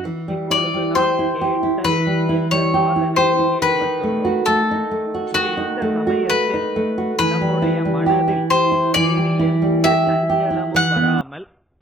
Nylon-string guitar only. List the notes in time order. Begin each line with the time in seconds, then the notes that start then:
0.05 E3
0.28 G3
0.50 E4
0.74 G3
0.96 G4
1.19 E4
1.41 G4
1.63 E4
1.84 E3
2.07 G3
2.29 E4
2.52 G3
2.74 G4
2.96 E4
3.18 G4
3.39 E4
3.62 D#3
3.81 D#4
4.03 A3
4.25 F#4
4.47 A3
4.71 D#4
4.91 A3
5.14 F#4
5.35 D#3
5.57 D#4
5.82 A3
6.07 F#4
6.31 A3
6.54 D#4
6.76 A3
6.98 F#4
7.19 E3
7.41 G3
7.62 E4
7.85 G3
8.06 G4
8.28 E4
8.50 G4
8.72 E4
8.96 E3
9.17 G3
9.39 E4
9.62 G3
9.85 G4
10.07 E4
10.30 G4
10.50 E4
10.74 E3
10.96 B3